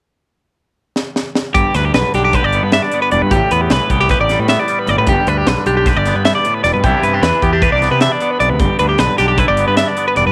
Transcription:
0.96 snare
1.16 snare
1.35 snare
1.55 fingered electric bass G1, clean electric guitar G2 G4, kick, closed hi-hat
1.74 fingered electric bass D2, clean electric guitar D4 B4, snare, closed hi-hat
1.85 clean electric guitar G4
1.94 fingered electric bass B1, clean electric guitar D3 B4, snare, closed hi-hat
2.14 fingered electric bass B1, clean electric guitar D4 G4, snare, closed hi-hat
2.25 clean electric guitar G4
2.33 clean electric guitar G4 B4, kick, closed hi-hat
2.43 fingered electric bass G1, clean electric guitar D5
2.53 clean electric guitar B3, closed hi-hat
2.62 fingered electric bass G2, clean electric guitar B4
2.72 clean electric guitar D4 E5, snare, closed hi-hat
2.82 clean electric guitar D5
2.91 clean electric guitar B3, closed hi-hat
3.02 clean electric guitar B4
3.11 fingered electric bass E1, clean electric guitar G2 D5, closed hi-hat
3.22 fingered electric bass G2, clean electric guitar B4
3.31 fingered electric bass A1, clean electric guitar A2 G4, kick, closed hi-hat
3.51 fingered electric bass E2, clean electric guitar B3 B4, closed hi-hat
3.61 clean electric guitar G4
3.70 fingered electric bass C2, clean electric guitar E3 B4, snare, closed hi-hat
3.90 fingered electric bass C2, clean electric guitar B3 G4, kick, closed hi-hat
4.01 clean electric guitar G4
4.09 clean electric guitar G4 B4, kick, snare, closed hi-hat
4.19 fingered electric bass A1, clean electric guitar D5
4.29 clean electric guitar G3, snare, closed hi-hat
4.39 fingered electric bass A2, clean electric guitar B4
4.48 clean electric guitar B3 E5, snare, closed hi-hat
4.59 clean electric guitar D5
4.68 clean electric guitar G3, closed hi-hat
4.79 clean electric guitar B4
4.87 fingered electric bass G1, clean electric guitar A2 D5, closed hi-hat
4.97 fingered electric bass A2, clean electric guitar B4
5.07 fingered electric bass G1, clean electric guitar G2 G4, kick, closed hi-hat
5.26 fingered electric bass D2, clean electric guitar D4 B4, closed hi-hat
5.38 clean electric guitar G4
5.46 fingered electric bass B1, clean electric guitar D3 B4, snare, closed hi-hat
5.66 fingered electric bass B1, clean electric guitar D4 G4, closed hi-hat
5.77 clean electric guitar G4
5.86 clean electric guitar G4 B4, kick, snare, closed hi-hat
5.95 fingered electric bass G1, clean electric guitar D5
6.05 clean electric guitar B3, snare, closed hi-hat
6.15 fingered electric bass G2, clean electric guitar B4
6.25 clean electric guitar G2 E5, snare, closed hi-hat
6.35 clean electric guitar D5
6.44 clean electric guitar A2, closed hi-hat
6.54 clean electric guitar B4
6.64 fingered electric bass E1, clean electric guitar B2 D5, snare, closed hi-hat
6.74 fingered electric bass G2, clean electric guitar B4
6.84 fingered electric bass C2, clean electric guitar C3 E3 B3 D4 E4 G4, kick, closed hi-hat
7.02 fingered electric bass G2, clean electric guitar B3 B4, closed hi-hat
7.13 clean electric guitar D4 G4
7.22 fingered electric bass E2, clean electric guitar E3 B4, snare, closed hi-hat
7.42 fingered electric bass E2, clean electric guitar B3 G4, kick, closed hi-hat
7.53 clean electric guitar D4 G4
7.62 clean electric guitar G4 B4, kick, closed hi-hat
7.72 fingered electric bass C2, clean electric guitar D5
7.82 clean electric guitar B3, snare, closed hi-hat
7.91 fingered electric bass C3, clean electric guitar B4
8.01 clean electric guitar D4 E5, snare, closed hi-hat
8.12 clean electric guitar D5
8.21 clean electric guitar B3, closed hi-hat
8.31 clean electric guitar B4
8.40 fingered electric bass B1, clean electric guitar C3 D5, closed hi-hat
8.50 fingered electric bass D2, clean electric guitar B4
8.60 fingered electric bass G1, clean electric guitar G2 G4, kick, closed hi-hat
8.79 fingered electric bass D2, clean electric guitar D4 B4, closed hi-hat
8.89 clean electric guitar G4
8.98 fingered electric bass B1, clean electric guitar D3 B4, snare, closed hi-hat
9.18 fingered electric bass B1, clean electric guitar D4 G4, snare, closed hi-hat
9.28 clean electric guitar G4
9.38 clean electric guitar E4 B4, kick, closed hi-hat
9.48 fingered electric bass G1, clean electric guitar G4 D5
9.57 clean electric guitar B3, closed hi-hat
9.68 fingered electric bass G2, clean electric guitar B4
9.77 clean electric guitar D4 E5, snare, closed hi-hat
9.88 clean electric guitar D5
9.97 clean electric guitar B3, closed hi-hat
10.08 clean electric guitar B4
10.15 fingered electric bass E1, clean electric guitar G2 D5, closed hi-hat
10.27 fingered electric bass G2, clean electric guitar B4

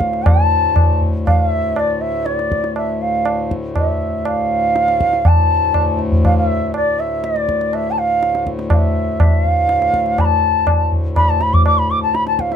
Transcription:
Already playing: harmonium D2 A2, bansuri F5
0.00 tabla ke
0.13 tabla te
0.26 bansuri A5, tabla na, tabla ge
0.76 tabla na, tabla ge
1.01 tabla ge
1.26 bansuri F5, tabla na, tabla ge
1.39 bansuri F5
1.50 bansuri E5
1.76 bansuri D5 E5, tabla na
2.01 bansuri E5
2.26 bansuri D5, tabla te
2.39 tabla te
2.52 tabla ke
2.64 tabla te
2.76 bansuri E5, tabla na
3.02 bansuri F5
3.25 tabla na
3.51 tabla ke
3.76 bansuri E5, tabla na, tabla ge
4.25 bansuri F5, tabla na
4.76 tabla te
4.88 tabla te
5.01 tabla ke
5.13 tabla te
5.24 harmonium D2 A2, bansuri A5, tabla na, tabla ge
5.74 tabla na, tabla ge
5.99 tabla te
6.12 tabla ge
6.25 bansuri F5, tabla na, tabla ge
6.38 bansuri E5
6.74 bansuri D5, tabla na
7.00 bansuri E5
7.24 bansuri D5, tabla te
7.36 tabla te
7.49 tabla ke
7.61 tabla te
7.73 bansuri E5, tabla na
7.91 bansuri A5
7.99 bansuri F5
8.23 tabla te
8.35 tabla te
8.47 tabla ke
8.59 tabla te
8.70 bansuri F5, tabla na, tabla ge
8.76 bansuri E5
9.20 bansuri E5, tabla na, tabla ge
9.44 bansuri F5, tabla ge
9.69 tabla te
9.82 tabla te
9.94 tabla ke
10.06 tabla te
10.18 bansuri B5, tabla na, tabla ge
10.25 bansuri A5
10.67 tabla na, tabla ge
10.92 tabla ge
11.16 bansuri B5, tabla na, tabla ge
11.29 bansuri A5
11.41 bansuri B5, tabla te
11.54 bansuri D6, tabla ge
11.66 bansuri D6, tabla na
11.78 bansuri B5
11.90 bansuri D6
12.03 bansuri A5
12.15 bansuri B5, tabla te
12.27 bansuri A5, tabla te
12.39 bansuri F5, tabla ke
12.52 bansuri E5, tabla te

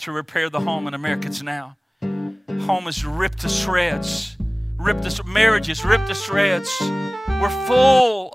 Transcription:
0.58 steel-string acoustic guitar D3 G3 A#3 D4
1.06 steel-string acoustic guitar D3 G3 A#3 D4
2.02 steel-string acoustic guitar D3 G3 A#3 D4
2.48 steel-string acoustic guitar D3 G3 A#3 D4
2.97 upright bass A1
3.45 steel-string acoustic guitar E3 G3 A3 C#4
3.90 steel-string acoustic guitar E3 G3 A3 C#4
4.40 upright bass A1
4.86 steel-string acoustic guitar E3 G3 A3 C#4
5.36 steel-string acoustic guitar E3 G3 A3 C#4
5.79 bandoneon A4
5.84 upright bass G1, bandoneon G4
6.20 bandoneon A4
6.32 steel-string acoustic guitar D3 G3 A#3 D4, bandoneon A#4
6.67 bandoneon C5
6.80 steel-string acoustic guitar D3 G3 A#3 D4, bandoneon A#4
7.13 bandoneon A4
7.28 upright bass D2, bandoneon G4
7.75 steel-string acoustic guitar D3 G3 A#3 D4

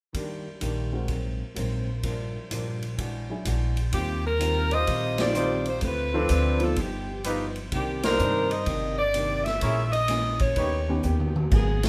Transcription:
0.13 hollow-body jazz guitar D#3 G3 A#3 D4, kick, ride
0.61 upright bass A#1, hollow-body jazz guitar D#3 G3 A#3 D4, hi-hat pedal, ride
0.92 upright piano G#3 C4 F#4 A#4
1.08 hollow-body jazz guitar G#2 F#3 A#3 C4, kick, ride
1.55 upright bass A#1, hollow-body jazz guitar G#2 F#3 A#3 C4, hi-hat pedal, ride
2.03 hollow-body jazz guitar G2 F3 A#3 D4, kick, ride
2.50 upright bass A#1, hollow-body jazz guitar G2 F3 A#3 D4, hi-hat pedal, ride
2.82 ride
2.97 hollow-body jazz guitar E3 G#3 D4 F#4, kick, ride
3.29 upright piano F#3 D4 E4 G#4
3.45 upright bass A#1, hollow-body jazz guitar E3 G#3 D4 F#4, hi-hat pedal, ride
3.77 ride
3.92 upright bass D#2, hollow-body jazz guitar D#3 G3 C4 F4, saxophone section G4, kick, ride
4.26 saxophone section A#4
4.39 hollow-body jazz guitar D#3 G3 C4 F4, hi-hat pedal, ride
4.71 trumpet section D#4 F4 G4 C5, saxophone section D#5, ride
4.87 upright bass A#1, hollow-body jazz guitar D#3 G3 C4 F4, kick, ride
5.18 upright piano F3 C4 D#4 G4, saxophone section D5, snare, ride
5.34 hollow-body jazz guitar D#3 G3 C4 F4, trumpet section D#4 F4 G4 C5, hi-hat pedal
5.66 saxophone section C5, ride
5.81 upright bass D2, hollow-body jazz guitar D3 A3 C4, kick, ride
5.85 hollow-body jazz guitar F4, saxophone section B4
6.14 upright piano F3 C4 D4 A4, trumpet section C4 D4 F4 A4
6.29 upright bass D2, hollow-body jazz guitar D3 A3 C4 F4, hi-hat pedal, ride
6.60 upright piano F3 B3 D#4 F4, saxophone section A4, ride
6.76 upright bass G1, hollow-body jazz guitar G2 F3 B3 D#4, saxophone section G4, kick, ride
7.24 hollow-body jazz guitar G2 F3 B3 D#4, trumpet section D#4 F4 G4 B4, hi-hat pedal, ride
7.56 ride
7.72 upright bass C2, hollow-body jazz guitar C3 D#3 A#3 D4, saxophone section G4, kick, ride
8.03 trumpet section D4 D#4 A#4 C5, saxophone section A#4, snare, ride
8.19 upright bass G2, hollow-body jazz guitar C3 D#3 A#3 D4, hi-hat pedal
8.51 saxophone section D#5, ride
8.66 upright bass G1, hollow-body jazz guitar C3 D#3 A#3, kick, ride
8.70 hollow-body jazz guitar D4
8.99 saxophone section D5
9.14 hollow-body jazz guitar C3 D#3 A#3 D4, hi-hat pedal, ride
9.44 saxophone section E5, snare, ride
9.61 upright bass A#1, hollow-body jazz guitar A#2 E3 G#3 C#4, trumpet section E4 G#4 A#4 C#5, kick, ride
9.93 saxophone section D#5, ride
10.08 hollow-body jazz guitar A#2 E3 G#3 C#4, upright piano E3 A#3 C#4 G#4, snare, hi-hat pedal, ride
10.39 saxophone section C#5, kick, ride
10.56 upright bass D#2, hollow-body jazz guitar D#3 B3 C#4 G4, trumpet section D#4 G4 B4 C#5, kick, ride
10.88 upright piano D#3 B3 C#4 G4
11.03 upright bass D#2, hollow-body jazz guitar D#3 B3 C#4 G4, hi-hat pedal
11.20 mid tom
11.36 mid tom
11.50 upright bass G#1, upright piano F#3 A#3 B3 G#4, hollow-body jazz guitar G#3 B3 F#4 A#4, kick, crash
11.55 saxophone section G#4
11.83 saxophone section B4, snare, ride

